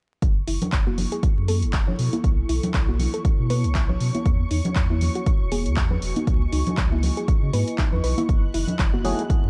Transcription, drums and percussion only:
0.22 kick loud
0.22 closed hi-hat medium
0.48 open hi-hat medium
0.62 closed hi-hat medium
0.62 low conga medium
0.72 kick medium
0.72 clap loud
0.72 closed hi-hat soft
0.87 high conga medium
0.98 open hi-hat medium
0.98 low conga medium
1.12 closed hi-hat medium
1.23 kick loud
1.23 closed hi-hat soft
1.48 open hi-hat loud
1.48 high conga medium
1.62 closed hi-hat medium
1.73 kick loud
1.73 clap loud
1.73 closed hi-hat soft
1.88 low conga medium
1.99 open hi-hat medium
2.13 closed hi-hat medium
2.13 high conga medium
2.24 kick loud
2.24 closed hi-hat medium
2.49 open hi-hat loud
2.63 closed hi-hat medium
2.63 low conga medium
2.74 kick loud
2.74 clap loud
2.74 closed hi-hat soft
2.89 high conga medium
2.99 open hi-hat medium
2.99 low conga medium
3.14 closed hi-hat medium
3.25 kick loud
3.25 closed hi-hat soft
3.50 open hi-hat loud
3.50 high conga medium
3.64 closed hi-hat medium
3.75 kick loud
3.75 clap loud
3.75 closed hi-hat soft
3.89 low conga medium
4.00 open hi-hat medium
4.15 closed hi-hat medium
4.15 high conga medium
4.26 kick loud
4.26 closed hi-hat soft
4.51 open hi-hat loud
4.65 closed hi-hat medium
4.65 low conga medium
4.76 kick loud
4.76 clap loud
4.76 closed hi-hat soft
4.91 high conga medium
5.01 open hi-hat medium
5.01 low conga medium
5.15 closed hi-hat medium
5.26 kick loud
5.26 closed hi-hat soft
5.52 open hi-hat loud
5.52 high conga medium
5.66 closed hi-hat medium
5.76 kick loud
5.76 clap loud
5.76 closed hi-hat soft
5.90 low conga medium
6.02 open hi-hat medium
6.16 closed hi-hat medium
6.16 high conga medium
6.27 kick loud
6.27 closed hi-hat soft
6.53 open hi-hat medium
6.67 closed hi-hat medium
6.67 low conga medium
6.77 kick medium
6.77 clap loud
6.77 closed hi-hat soft
6.92 high conga medium
7.03 open hi-hat medium
7.03 low conga medium
7.17 closed hi-hat medium
7.28 kick loud
7.28 closed hi-hat soft
7.53 open hi-hat loud
7.53 high conga medium
7.68 closed hi-hat medium
7.78 kick loud
7.78 clap loud
7.78 closed hi-hat soft
7.93 low conga medium
8.04 open hi-hat medium
8.18 closed hi-hat medium
8.18 high conga medium
8.29 kick loud
8.29 closed hi-hat soft
8.54 open hi-hat loud
8.67 closed hi-hat medium
8.67 low conga medium
8.79 kick medium
8.79 clap loud
8.79 closed hi-hat soft
8.94 high conga medium
9.05 open hi-hat medium
9.05 low conga medium
9.19 closed hi-hat medium
9.30 kick loud
9.30 closed hi-hat soft

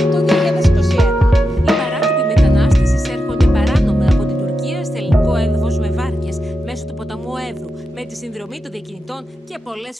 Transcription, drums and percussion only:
0.29 snare loud
0.29 closed hi-hat medium
0.64 kick medium
0.64 closed hi-hat medium
0.91 closed hi-hat medium
0.99 kick medium
0.99 closed hi-hat medium
1.21 kick medium
1.33 kick medium
1.33 closed hi-hat soft
1.69 snare medium
1.69 closed hi-hat medium
2.03 closed hi-hat medium
2.37 kick loud
2.37 closed hi-hat medium
2.71 kick medium
2.71 closed hi-hat medium
3.05 closed hi-hat medium
3.41 kick medium
3.41 closed hi-hat medium
3.67 closed hi-hat soft
3.75 kick medium
3.75 closed hi-hat medium
4.08 kick medium
4.08 closed hi-hat soft
5.12 kick medium

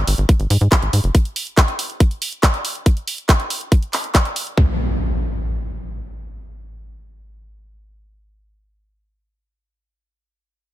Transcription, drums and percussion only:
0.07 open hi-hat loud
0.18 closed hi-hat soft
0.29 kick loud
0.29 closed hi-hat medium
0.40 closed hi-hat soft
0.50 open hi-hat loud
0.61 closed hi-hat soft
0.72 kick loud
0.72 clap loud
0.72 closed hi-hat medium
0.82 closed hi-hat soft
0.93 open hi-hat loud
1.04 closed hi-hat soft
1.15 kick loud
1.15 closed hi-hat medium
1.25 closed hi-hat soft
1.36 open hi-hat loud
1.47 closed hi-hat soft
1.57 kick loud
1.57 clap loud
1.57 closed hi-hat medium
1.68 closed hi-hat soft
1.79 open hi-hat loud
1.90 closed hi-hat soft
2.00 kick loud
2.00 closed hi-hat medium
2.11 closed hi-hat soft
2.22 open hi-hat loud
2.32 closed hi-hat soft
2.43 kick loud
2.43 clap loud
2.43 closed hi-hat medium
2.54 closed hi-hat soft
2.65 open hi-hat loud
2.75 closed hi-hat soft
2.86 kick loud
2.86 closed hi-hat medium
2.97 closed hi-hat soft
3.08 open hi-hat loud
3.18 closed hi-hat soft
3.29 kick loud
3.29 clap loud
3.29 closed hi-hat medium
3.40 closed hi-hat soft
3.50 open hi-hat loud
3.61 closed hi-hat soft
3.72 kick loud
3.72 closed hi-hat medium
3.83 closed hi-hat soft
3.93 clap medium
3.93 open hi-hat loud
4.04 closed hi-hat soft
4.15 kick loud
4.15 clap loud
4.15 closed hi-hat medium
4.25 closed hi-hat soft
4.36 open hi-hat loud
4.47 closed hi-hat soft
4.58 kick loud

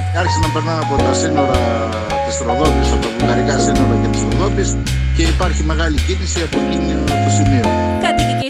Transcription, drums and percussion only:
0.43 hi-hat pedal soft
0.43 ride medium
0.82 ride soft
0.99 ride medium
1.54 hi-hat pedal soft
1.54 ride medium
1.92 ride soft
2.10 ride medium
2.65 hi-hat pedal medium
2.65 ride medium
2.83 snare soft
3.01 snare soft
3.01 ride soft
3.20 ride medium
3.75 hi-hat pedal medium
3.75 ride medium
4.13 ride soft
4.31 ride medium
4.86 hi-hat pedal medium
4.86 ride medium
5.25 snare medium
5.25 ride soft
5.42 ride medium
5.98 hi-hat pedal soft
5.98 ride medium
6.36 snare soft
6.36 ride soft
6.52 ride medium
7.07 hi-hat pedal medium
7.07 ride medium
7.46 kick soft
7.46 ride soft
7.64 ride medium
8.19 hi-hat pedal medium
8.19 ride medium

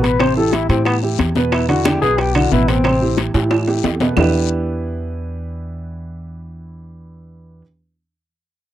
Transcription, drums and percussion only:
0.03 high bongo soft
0.03 high conga medium
0.03 high timbale medium
0.03 short guiro medium
0.20 high bongo medium
0.20 high conga soft
0.20 high timbale medium
0.20 long guiro medium
0.20 claves medium
0.36 high bongo soft
0.36 high conga soft
0.53 high bongo medium
0.53 high conga medium
0.53 high timbale medium
0.53 short guiro medium
0.69 high conga soft
0.69 high timbale medium
0.69 short guiro medium
0.85 high bongo medium
0.85 high conga soft
0.85 high timbale medium
0.85 long guiro medium
0.85 claves medium
1.02 high bongo soft
1.02 high conga soft
1.19 high bongo soft
1.19 low bongo medium
1.19 high conga medium
1.19 high timbale medium
1.19 short guiro medium
1.35 high bongo soft
1.35 high conga medium
1.35 short guiro medium
1.52 high bongo medium
1.52 high conga soft
1.52 high timbale medium
1.52 long guiro medium
1.52 claves medium
1.69 high bongo soft
1.69 high conga soft
1.69 high timbale medium
1.85 high bongo medium
1.85 high conga medium
1.85 high timbale medium
1.85 short guiro medium
1.85 claves medium
2.02 short guiro medium
2.18 high bongo medium
2.18 high conga soft
2.18 high timbale medium
2.18 long guiro medium
2.35 high bongo soft
2.35 high conga soft
2.35 high timbale medium
2.35 claves medium
2.52 high bongo soft
2.52 low bongo medium
2.52 high conga soft
2.52 short guiro medium
2.68 high bongo soft
2.68 high conga medium
2.68 high timbale medium
2.68 short guiro medium
2.84 high bongo medium
2.84 high conga soft
2.84 high timbale medium
2.84 long guiro medium
2.84 claves medium
3.01 high bongo soft
3.01 high conga soft
3.17 high bongo medium
3.17 high conga medium
3.17 high timbale medium
3.17 short guiro medium
3.34 high conga soft
3.34 high timbale medium
3.34 short guiro medium
3.51 high bongo medium
3.51 high conga soft
3.51 high timbale medium
3.51 long guiro medium
3.51 claves medium
3.67 high bongo soft
3.67 high conga soft
3.67 low timbale medium
3.84 high bongo soft
3.84 low bongo medium
3.84 high conga medium
3.84 low timbale medium
3.84 short guiro medium
4.00 high bongo soft
4.00 high conga medium
4.00 low timbale medium
4.00 short guiro medium
4.17 low bongo medium
4.17 low conga medium
4.17 low timbale medium
4.17 long guiro medium
4.17 claves medium

